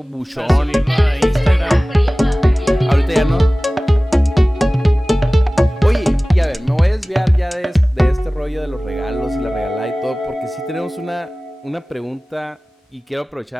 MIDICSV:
0, 0, Header, 1, 7, 480
1, 0, Start_track
1, 0, Key_signature, 3, "minor"
1, 0, Tempo, 483871
1, 493, Time_signature, 4, 2, 24, 8
1, 13231, End_track
2, 0, Start_track
2, 0, Title_t, "Ambient pad"
2, 0, Program_c, 0, 92
2, 492, Note_on_c, 0, 61, 83
2, 606, Note_on_c, 0, 69, 80
2, 1141, Note_on_c, 0, 78, 72
2, 1480, Note_on_c, 0, 76, 67
2, 3455, Note_on_c, 0, 80, 68
2, 3595, Note_off_c, 0, 78, 0
2, 6252, Note_off_c, 0, 61, 0
2, 6252, Note_off_c, 0, 69, 0
2, 6252, Note_off_c, 0, 80, 0
2, 6253, Note_off_c, 0, 76, 0
2, 7934, Note_on_c, 0, 61, 79
2, 8010, Note_on_c, 0, 69, 80
2, 8324, Note_on_c, 0, 76, 78
2, 8391, Note_on_c, 0, 78, 82
2, 11889, Note_off_c, 0, 61, 0
2, 11966, Note_off_c, 0, 69, 0
2, 12280, Note_off_c, 0, 76, 0
2, 12347, Note_off_c, 0, 78, 0
2, 13231, End_track
3, 0, Start_track
3, 0, Title_t, "Synth pluck"
3, 0, Program_c, 1, 84
3, 492, Note_on_c, 1, 66, 99
3, 541, Note_off_c, 1, 66, 0
3, 732, Note_on_c, 1, 73, 76
3, 762, Note_off_c, 1, 73, 0
3, 972, Note_on_c, 1, 68, 79
3, 1045, Note_off_c, 1, 68, 0
3, 1212, Note_on_c, 1, 69, 97
3, 1241, Note_off_c, 1, 69, 0
3, 1451, Note_on_c, 1, 69, 102
3, 1501, Note_off_c, 1, 69, 0
3, 1693, Note_on_c, 1, 73, 72
3, 1722, Note_off_c, 1, 73, 0
3, 1933, Note_on_c, 1, 68, 78
3, 2006, Note_off_c, 1, 68, 0
3, 2172, Note_on_c, 1, 61, 74
3, 2202, Note_off_c, 1, 61, 0
3, 2412, Note_on_c, 1, 66, 95
3, 2461, Note_off_c, 1, 66, 0
3, 2653, Note_on_c, 1, 73, 77
3, 2682, Note_off_c, 1, 73, 0
3, 2892, Note_on_c, 1, 68, 80
3, 2966, Note_off_c, 1, 68, 0
3, 3133, Note_on_c, 1, 69, 97
3, 3162, Note_off_c, 1, 69, 0
3, 3373, Note_on_c, 1, 69, 99
3, 3421, Note_off_c, 1, 69, 0
3, 3612, Note_on_c, 1, 73, 73
3, 3641, Note_off_c, 1, 73, 0
3, 3853, Note_on_c, 1, 68, 77
3, 3926, Note_off_c, 1, 68, 0
3, 4093, Note_on_c, 1, 61, 74
3, 4122, Note_off_c, 1, 61, 0
3, 4333, Note_on_c, 1, 66, 99
3, 4381, Note_off_c, 1, 66, 0
3, 4572, Note_on_c, 1, 73, 75
3, 4602, Note_off_c, 1, 73, 0
3, 4813, Note_on_c, 1, 68, 84
3, 4886, Note_off_c, 1, 68, 0
3, 5053, Note_on_c, 1, 69, 100
3, 5082, Note_off_c, 1, 69, 0
3, 5292, Note_on_c, 1, 69, 105
3, 5341, Note_off_c, 1, 69, 0
3, 5533, Note_on_c, 1, 73, 77
3, 5562, Note_off_c, 1, 73, 0
3, 5772, Note_on_c, 1, 68, 82
3, 5846, Note_off_c, 1, 68, 0
3, 6012, Note_on_c, 1, 61, 76
3, 6042, Note_off_c, 1, 61, 0
3, 7933, Note_on_c, 1, 66, 92
3, 8379, Note_off_c, 1, 66, 0
3, 13231, End_track
4, 0, Start_track
4, 0, Title_t, "Soft synth lead"
4, 0, Program_c, 2, 80
4, 2652, Note_on_c, 2, 66, 86
4, 2735, Note_off_c, 2, 66, 0
4, 2781, Note_on_c, 2, 66, 77
4, 2852, Note_off_c, 2, 66, 0
4, 13231, End_track
5, 0, Start_track
5, 0, Title_t, "FM bass"
5, 0, Program_c, 3, 39
5, 492, Note_on_c, 3, 30, 94
5, 574, Note_off_c, 3, 30, 0
5, 733, Note_on_c, 3, 30, 77
5, 815, Note_off_c, 3, 30, 0
5, 1213, Note_on_c, 3, 30, 78
5, 1628, Note_off_c, 3, 30, 0
5, 1693, Note_on_c, 3, 37, 97
5, 1774, Note_off_c, 3, 37, 0
5, 2173, Note_on_c, 3, 30, 91
5, 2331, Note_off_c, 3, 30, 0
5, 2412, Note_on_c, 3, 30, 98
5, 2494, Note_off_c, 3, 30, 0
5, 2653, Note_on_c, 3, 30, 76
5, 2734, Note_off_c, 3, 30, 0
5, 3133, Note_on_c, 3, 30, 80
5, 3548, Note_off_c, 3, 30, 0
5, 4092, Note_on_c, 3, 37, 82
5, 4251, Note_off_c, 3, 37, 0
5, 4332, Note_on_c, 3, 30, 100
5, 4414, Note_off_c, 3, 30, 0
5, 4573, Note_on_c, 3, 30, 80
5, 4655, Note_off_c, 3, 30, 0
5, 5053, Note_on_c, 3, 30, 82
5, 5468, Note_off_c, 3, 30, 0
5, 5533, Note_on_c, 3, 37, 97
5, 5614, Note_off_c, 3, 37, 0
5, 6013, Note_on_c, 3, 30, 91
5, 6171, Note_off_c, 3, 30, 0
5, 7933, Note_on_c, 3, 30, 98
5, 9573, Note_off_c, 3, 30, 0
5, 13231, End_track
6, 0, Start_track
6, 0, Title_t, "Percussion blips"
6, 1213, Note_on_c, 9, 76, 61
6, 1312, Note_off_c, 9, 76, 0
6, 1342, Note_on_c, 9, 77, 66
6, 1441, Note_off_c, 9, 77, 0
6, 2062, Note_on_c, 9, 76, 60
6, 2062, Note_on_c, 9, 77, 64
6, 2161, Note_off_c, 9, 76, 0
6, 2161, Note_off_c, 9, 77, 0
6, 2893, Note_on_c, 9, 76, 60
6, 2992, Note_off_c, 9, 76, 0
6, 3742, Note_on_c, 9, 76, 62
6, 3742, Note_on_c, 9, 77, 54
6, 3841, Note_off_c, 9, 76, 0
6, 3841, Note_off_c, 9, 77, 0
6, 4573, Note_on_c, 9, 76, 59
6, 4672, Note_off_c, 9, 76, 0
6, 5182, Note_on_c, 9, 77, 72
6, 5281, Note_off_c, 9, 77, 0
6, 5423, Note_on_c, 9, 76, 62
6, 5522, Note_off_c, 9, 76, 0
6, 5902, Note_on_c, 9, 77, 71
6, 6001, Note_off_c, 9, 77, 0
6, 6253, Note_on_c, 9, 76, 63
6, 6352, Note_off_c, 9, 76, 0
6, 7101, Note_on_c, 9, 76, 61
6, 7101, Note_on_c, 9, 77, 69
6, 7200, Note_off_c, 9, 76, 0
6, 7200, Note_off_c, 9, 77, 0
6, 7582, Note_on_c, 9, 77, 54
6, 7681, Note_off_c, 9, 77, 0
6, 7933, Note_on_c, 9, 76, 66
6, 8033, Note_off_c, 9, 76, 0
6, 13231, End_track
7, 0, Start_track
7, 0, Title_t, "Drums"
7, 492, Note_on_c, 9, 36, 117
7, 592, Note_off_c, 9, 36, 0
7, 733, Note_on_c, 9, 42, 84
7, 832, Note_off_c, 9, 42, 0
7, 862, Note_on_c, 9, 47, 86
7, 961, Note_off_c, 9, 47, 0
7, 972, Note_on_c, 9, 36, 114
7, 1072, Note_off_c, 9, 36, 0
7, 1213, Note_on_c, 9, 42, 89
7, 1312, Note_off_c, 9, 42, 0
7, 1342, Note_on_c, 9, 47, 76
7, 1441, Note_off_c, 9, 47, 0
7, 1452, Note_on_c, 9, 36, 113
7, 1551, Note_off_c, 9, 36, 0
7, 1692, Note_on_c, 9, 47, 94
7, 1693, Note_on_c, 9, 42, 89
7, 1792, Note_off_c, 9, 42, 0
7, 1792, Note_off_c, 9, 47, 0
7, 1932, Note_on_c, 9, 36, 117
7, 2031, Note_off_c, 9, 36, 0
7, 2172, Note_on_c, 9, 42, 86
7, 2272, Note_off_c, 9, 42, 0
7, 2301, Note_on_c, 9, 42, 36
7, 2400, Note_off_c, 9, 42, 0
7, 2412, Note_on_c, 9, 36, 123
7, 2511, Note_off_c, 9, 36, 0
7, 2541, Note_on_c, 9, 42, 38
7, 2640, Note_off_c, 9, 42, 0
7, 2652, Note_on_c, 9, 42, 89
7, 2751, Note_off_c, 9, 42, 0
7, 2781, Note_on_c, 9, 47, 91
7, 2881, Note_off_c, 9, 47, 0
7, 2892, Note_on_c, 9, 36, 126
7, 2991, Note_off_c, 9, 36, 0
7, 3132, Note_on_c, 9, 42, 87
7, 3232, Note_off_c, 9, 42, 0
7, 3262, Note_on_c, 9, 47, 79
7, 3361, Note_off_c, 9, 47, 0
7, 3372, Note_on_c, 9, 36, 121
7, 3472, Note_off_c, 9, 36, 0
7, 3612, Note_on_c, 9, 42, 91
7, 3712, Note_off_c, 9, 42, 0
7, 3852, Note_on_c, 9, 36, 124
7, 3952, Note_off_c, 9, 36, 0
7, 4092, Note_on_c, 9, 42, 97
7, 4191, Note_off_c, 9, 42, 0
7, 4221, Note_on_c, 9, 42, 37
7, 4321, Note_off_c, 9, 42, 0
7, 4332, Note_on_c, 9, 36, 123
7, 4432, Note_off_c, 9, 36, 0
7, 4573, Note_on_c, 9, 42, 86
7, 4672, Note_off_c, 9, 42, 0
7, 4701, Note_on_c, 9, 47, 91
7, 4800, Note_off_c, 9, 47, 0
7, 4812, Note_on_c, 9, 36, 126
7, 4912, Note_off_c, 9, 36, 0
7, 5053, Note_on_c, 9, 42, 93
7, 5152, Note_off_c, 9, 42, 0
7, 5182, Note_on_c, 9, 47, 75
7, 5281, Note_off_c, 9, 47, 0
7, 5293, Note_on_c, 9, 36, 123
7, 5392, Note_off_c, 9, 36, 0
7, 5533, Note_on_c, 9, 42, 94
7, 5533, Note_on_c, 9, 47, 98
7, 5632, Note_off_c, 9, 42, 0
7, 5632, Note_off_c, 9, 47, 0
7, 5773, Note_on_c, 9, 36, 127
7, 5872, Note_off_c, 9, 36, 0
7, 6013, Note_on_c, 9, 42, 94
7, 6112, Note_off_c, 9, 42, 0
7, 6142, Note_on_c, 9, 42, 39
7, 6241, Note_off_c, 9, 42, 0
7, 6253, Note_on_c, 9, 36, 126
7, 6352, Note_off_c, 9, 36, 0
7, 6382, Note_on_c, 9, 42, 39
7, 6481, Note_off_c, 9, 42, 0
7, 6493, Note_on_c, 9, 42, 90
7, 6592, Note_off_c, 9, 42, 0
7, 6621, Note_on_c, 9, 47, 92
7, 6721, Note_off_c, 9, 47, 0
7, 6733, Note_on_c, 9, 36, 122
7, 6832, Note_off_c, 9, 36, 0
7, 6973, Note_on_c, 9, 42, 95
7, 7072, Note_off_c, 9, 42, 0
7, 7101, Note_on_c, 9, 47, 77
7, 7200, Note_off_c, 9, 47, 0
7, 7213, Note_on_c, 9, 36, 122
7, 7312, Note_off_c, 9, 36, 0
7, 7453, Note_on_c, 9, 42, 93
7, 7552, Note_off_c, 9, 42, 0
7, 7693, Note_on_c, 9, 36, 127
7, 7792, Note_off_c, 9, 36, 0
7, 7933, Note_on_c, 9, 36, 113
7, 8032, Note_off_c, 9, 36, 0
7, 13231, End_track
0, 0, End_of_file